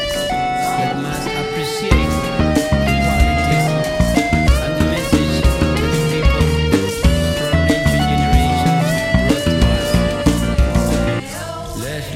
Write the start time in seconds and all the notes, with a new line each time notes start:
0.00 D5
0.15 C#3 F#3 B3 E4 A4, muted clean electric guitar stroke
0.30 C#3 F#3 B3 D4 E4 A4 F#5
0.47 muted clean electric guitar stroke
0.63 muted clean electric guitar stroke
0.78 F#3 B3 D4 A4
1.11 B3 D4 A4
1.26 F#3 B3 D4 A4
1.43 muted clean electric guitar stroke
1.59 muted clean electric guitar stroke
1.90 D#2 C3 F3 A#3 C#4 D#4 G#4 C#5, kick, hi-hat pedal, ride
2.08 muted clean electric guitar stroke, snare
2.23 F3 A#3 C#4 G#4, muted slap bass stroke, hi-hat pedal, ride
2.39 D#2 D#5
2.55 snare, hi-hat pedal, ride
2.71 C#2 C3 F3 A#3 D#4 G4, muted clean electric guitar stroke
2.86 C3 F3 A#3 C#4 D#4 G#4 F5, hi-hat pedal, ride
3.04 muted clean electric guitar stroke, ride
3.20 D#2, muted clean electric guitar stroke, kick, hi-hat pedal, ride
3.37 F3 A#3 C#4 G#4, snare
3.51 D#3, muted clean electric guitar stroke, snare, hi-hat pedal, ride
3.68 A#3 C#4 G#4 D#5
3.84 F3 A#3 C#4 G#4, hi-hat pedal, ride
4.00 A#1
4.16 F5, muted clean electric guitar stroke, snare, hi-hat pedal, ride
4.32 D#2, snare, ride
4.47 C3 F3 A#3 D#4 A#4 D#5, kick, hi-hat pedal, ride
4.64 muted slap bass stroke, muted clean electric guitar stroke
4.80 D#2 F3 A#3 C#4 G#4, hi-hat pedal, ride
4.96 C#5, muted slap bass stroke, muted clean electric guitar stroke, ride
5.12 D#2, snare, hi-hat pedal, ride
5.28 C3 F3 A#3 D#4 G4, muted clean electric guitar stroke
5.43 C3 F3 A#3 C#4 D#4 G#4 C#5, kick, hi-hat pedal, ride
5.60 D#2, muted clean electric guitar stroke, snare, ride
5.76 A#4, muted clean electric guitar stroke, hi-hat pedal, ride
5.92 D#3 F3 A#3 C#4 G#4, snare
6.08 muted clean electric guitar stroke, snare, hi-hat pedal, ride
6.23 A#3 C#4 G#4 C#5, kick, ride
6.39 D#2 F3 A#3 C#4 G#4 A#4, hi-hat pedal, ride
6.57 muted clean electric guitar stroke
6.72 G2, muted clean electric guitar stroke, snare, hi-hat pedal, ride
6.89 ride
7.03 E2 C#3 F#3 B3 D4 E4 A4 D5, kick, hi-hat pedal, ride
7.21 muted clean electric guitar stroke, snare
7.36 F#3 B3 D4 A4, muted slap bass stroke, hi-hat pedal, ride
7.53 E2 E5, muted clean electric guitar stroke
7.69 snare, hi-hat pedal, ride
7.84 D2 C#3 F#3 B3 E4 A4, muted clean electric guitar stroke
8.00 C#3 F#3 B3 D4 E4 A4 F#5, hi-hat pedal, ride
8.17 muted clean electric guitar stroke, snare, ride
8.32 E2, muted clean electric guitar stroke, kick, hi-hat pedal, ride
8.49 F#3 B3 D4 A4, snare
8.65 E3, muted clean electric guitar stroke, snare, hi-hat pedal, ride
8.81 B3 D4 A4 E5
8.96 F#3 B3 D4 A4, hi-hat pedal, ride
9.14 B1
9.29 D5, snare, hi-hat pedal, ride
9.46 E2, ride
9.60 A#1 F3 A#3 B3 D4 G#4, kick, hi-hat pedal, ride
9.78 muted clean electric guitar stroke, muted slap bass stroke, snare
9.93 A#1 F3 B3 D4 G#4, hi-hat pedal, ride
10.11 muted clean electric guitar stroke, ride
10.26 A#1, snare, hi-hat pedal, ride
10.42 F3 A#3 B3 D4 G4, muted clean electric guitar stroke
10.58 F3 A#3 B3 D4 F4 G#4, kick, hi-hat pedal, ride
10.75 A#1, muted clean electric guitar stroke, ride
10.91 muted clean electric guitar stroke, snare, hi-hat pedal
11.07 A#2 F3 B3 D4 G#4